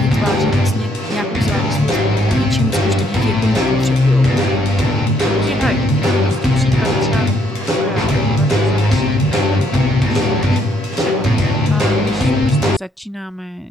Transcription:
0.00 0.10 C3 loud
0.11 0.50 D1 medium
0.11 0.51 D2 loud
0.11 kick medium
0.11 ride medium
0.26 snare loud
0.26 ride medium
0.51 0.65 G1 medium
0.51 0.65 G2 medium
0.51 kick loud
0.51 ride medium
0.66 ride medium
0.95 ride medium
1.03 snare soft
1.09 snare medium
1.35 1.48 A1 medium
1.35 1.48 A2 loud
1.35 kick medium
1.42 kick medium
1.48 1.74 D1 medium
1.48 1.76 D2 medium
1.48 kick loud
1.48 ride loud
1.75 1.89 D1 medium
1.75 1.91 D2 medium
1.75 ride medium
1.88 2.28 G#1 medium
1.88 2.31 G#2 loud
1.88 snare loud
1.88 ride medium
2.17 ride medium
2.31 2.57 C2 medium
2.31 2.59 C3 loud
2.31 kick loud
2.31 ride medium
2.59 2.72 D1 medium
2.59 2.71 D2 medium
2.59 ride medium
2.72 2.99 G1 medium
2.72 3.00 G2 loud
2.72 snare loud
2.72 ride medium
3.00 muted distorted electric guitar stroke medium
3.00 muted picked electric bass stroke soft
3.00 ride medium
3.14 3.53 A1 medium
3.14 3.55 A2 loud
3.14 kick loud
3.14 ride medium
3.42 ride medium
3.55 4.21 C2 medium
3.55 4.24 C3 loud
3.55 snare loud
3.55 ride medium
3.83 ride medium
3.96 ride medium
4.24 4.37 D1 medium
4.24 4.38 D2 medium
4.24 kick loud
4.24 ride medium
4.37 4.76 G1 medium
4.37 4.78 G2 loud
4.37 snare loud
4.37 ride medium
4.66 ride medium
4.78 5.05 D1 medium
4.78 5.05 D2 loud
4.78 kick loud
4.78 ride loud
5.06 5.19 D1 medium
5.06 5.17 D2 medium
5.06 ride medium
5.19 5.59 G#1 medium
5.19 5.60 G#2 loud
5.19 snare loud
5.19 ride medium
5.47 ride medium
5.61 5.86 C2 medium
5.61 5.88 C3 loud
5.61 kick loud
5.61 ride medium
5.87 6.01 D1 medium
5.87 6.00 D2 medium
5.87 ride medium
6.02 6.28 G1 medium
6.02 6.29 G2 loud
6.02 snare loud
6.02 ride medium
6.30 muted distorted electric guitar stroke medium
6.30 muted picked electric bass stroke soft
6.30 ride medium
6.44 6.70 C2 medium
6.44 6.71 C3 loud
6.44 kick loud
6.44 ride medium
6.72 7.10 D1 medium
6.72 7.12 D2 loud
6.72 kick loud
6.72 ride medium
6.85 snare loud
6.85 ride medium
7.13 7.26 G1 medium
7.13 7.26 G2 loud
7.13 kick loud
7.13 ride medium
7.27 ride medium
7.55 ride medium
7.63 snare soft
7.67 snare loud
7.67 ride medium
7.96 8.08 A1 medium
7.96 8.08 A2 loud
7.96 snare medium
8.02 floor tom medium
8.08 8.35 D1 medium
8.08 8.35 D2 loud
8.08 kick loud
8.08 ride loud
8.36 8.49 D1 medium
8.36 8.48 D2 medium
8.36 ride medium
8.49 8.89 G#1 medium
8.49 8.90 G#2 loud
8.49 snare loud
8.49 ride medium
8.78 ride medium
8.90 9.17 C2 medium
8.90 9.18 C3 medium
8.90 kick loud
8.90 ride medium
9.18 9.32 D1 medium
9.18 9.30 D2 medium
9.18 ride medium
9.31 9.59 G1 medium
9.31 9.59 G2 loud
9.31 snare loud
9.31 ride medium
9.59 muted distorted electric guitar stroke medium
9.59 muted picked electric bass stroke soft
9.59 ride medium
9.72 10.00 C2 loud
9.72 10.00 C3 loud
9.72 kick loud
9.72 ride medium
10.01 10.40 D1 medium
10.01 10.42 D2 loud
10.01 kick loud
10.01 ride medium
10.15 snare loud
10.15 ride medium
10.42 10.56 G1 medium
10.42 10.56 G2 loud
10.42 kick loud
10.42 ride medium
10.51 snare soft
10.56 ride medium
10.84 ride medium
10.91 snare soft
10.97 snare loud
10.97 ride medium
11.24 11.38 A1 medium
11.24 11.38 A2 loud
11.24 kick loud
11.24 ride medium
11.38 11.64 D1 medium
11.38 11.66 D2 loud
11.38 kick loud
11.38 ride medium
11.66 11.79 D1 medium
11.66 11.78 D2 medium
11.66 ride medium
11.79 12.19 G#1 medium
11.79 12.21 G#2 loud
11.79 snare loud
11.79 ride medium
12.07 ride medium
12.15 snare soft
12.20 12.47 C2 medium
12.20 12.48 C3 loud
12.20 kick loud
12.20 ride loud
12.48 12.61 D1 medium
12.48 12.60 D2 medium
12.48 ride medium
12.61 12.77 G1 medium
12.61 12.77 G2 medium
12.61 snare loud
12.61 ride medium

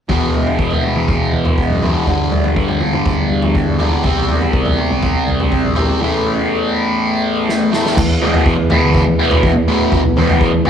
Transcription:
0.09 1.81 E2 medium
0.09 0.31 E2 medium
0.09 7.96 E2 medium
0.09 1.82 B2 medium
0.09 1.81 E3 medium
0.09 kick medium
0.09 floor tom medium
0.34 floor tom medium
0.46 floor tom medium
0.59 0.81 E2 medium
0.59 kick loud
0.71 floor tom medium
0.83 mid tom medium
0.96 1.18 E2 medium
0.96 mid tom medium
1.08 kick loud
1.08 floor tom medium
1.33 1.55 E2 medium
1.45 floor tom medium
1.58 kick medium
1.70 1.92 F#2 medium
1.82 2.07 E2 medium
1.82 2.07 B2 medium
1.82 2.06 E3 medium
1.82 floor tom medium
1.94 mid tom medium
2.07 2.29 G2 medium
2.07 3.78 G2 medium
2.07 3.79 D3 medium
2.07 3.78 G3 medium
2.07 kick medium
2.07 floor tom medium
2.32 floor tom medium
2.44 floor tom medium
2.56 2.78 G2 medium
2.56 kick loud
2.68 floor tom medium
2.80 mid tom medium
2.93 3.15 G2 medium
2.93 mid tom medium
3.06 kick loud
3.06 floor tom medium
3.30 3.52 G2 medium
3.42 floor tom medium
3.55 kick loud
3.66 3.88 G2 medium
3.79 4.04 G2 medium
3.79 4.03 D3 medium
3.79 4.03 G3 medium
3.79 floor tom medium
3.92 mid tom medium
4.04 4.26 C2 medium
4.04 5.75 C3 medium
4.04 5.76 G3 medium
4.04 5.75 C4 medium
4.04 kick loud
4.04 floor tom medium
4.29 floor tom medium
4.41 floor tom medium
4.53 4.75 C2 medium
4.53 kick medium
4.65 floor tom medium
4.78 mid tom medium
4.90 5.12 C2 medium
4.90 mid tom medium
5.02 kick medium
5.02 floor tom medium
5.27 5.49 C2 medium
5.40 floor tom medium
5.52 kick medium
5.65 5.86 A#1 medium
5.76 6.01 C3 medium
5.76 6.00 G3 medium
5.76 5.99 C4 medium
5.76 floor tom medium
5.88 mid tom medium
6.01 7.71 A2 medium
6.01 7.72 E3 medium
6.01 7.71 A3 medium
7.49 snare medium
7.72 7.97 A2 medium
7.72 7.96 E3 medium
7.72 7.95 A3 medium
7.72 snare medium
7.86 snare medium
7.96 8.19 E2 medium
7.96 10.69 E2 medium
7.96 10.69 A3 medium
7.96 10.69 B3 medium
7.96 10.69 E4 medium
7.96 10.69 B4 medium
7.96 kick loud
7.96 floor tom medium
7.96 crash loud
8.22 8.54 E2 medium
8.22 8.54 B2 medium
8.22 8.53 E3 medium
8.22 mid tom medium
8.34 floor tom medium
8.46 8.67 E2 medium
8.46 kick loud
8.70 9.03 E2 medium
8.70 9.03 B2 medium
8.70 9.02 E3 medium
8.70 floor tom medium
8.70 mid tom medium
8.82 9.04 D2 medium
8.94 kick loud
8.94 floor tom medium
9.19 9.51 E2 medium
9.19 9.51 B2 medium
9.19 9.51 E3 medium
9.31 floor tom medium
9.43 9.65 E2 medium
9.43 kick loud
9.67 10.01 E2 medium
9.67 9.89 A2 medium
9.67 10.00 B2 medium
9.67 10.00 E3 medium
9.92 kick loud
9.92 floor tom medium
10.04 10.15 B1 medium
10.17 10.38 E2 medium
10.17 10.49 E2 medium
10.17 10.49 B2 medium
10.17 10.49 E3 medium
10.17 mid tom medium
10.29 floor tom medium
10.41 10.62 E2 medium
10.41 kick loud
10.65 10.69 B2 medium
10.65 10.69 E3 medium
10.65 floor tom medium
10.65 mid tom medium

